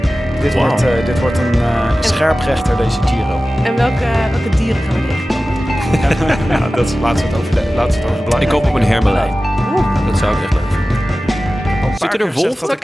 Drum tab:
SD |----------------|------------o---|----------------|------------o---|
T2 |---oo----------o|---oo-----o----o|---oo----------o|---oo-----o----o|
FT |o-o---ooo--o--o-|o----ooooo-o-oo-|o-o---ooo--o--o-|o----ooooo-o-oo-|
BD |o-------o-o---o-|o-------o-------|o-------o-o---o-|o-------o-------|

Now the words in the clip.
Dit wordt, uh, dit wordt een, uh, een scherprechter, deze Giro. En welke, welke dieren gaan we tegenkomen? ja, ja, dat, laat, ze het over de, laat ze het over de Ik belangrijke hoop op een hermelijn. Oeh, Dat zou ik echt leuk vinden. Ja. Ja. Ik heb al een er dat is ook ik...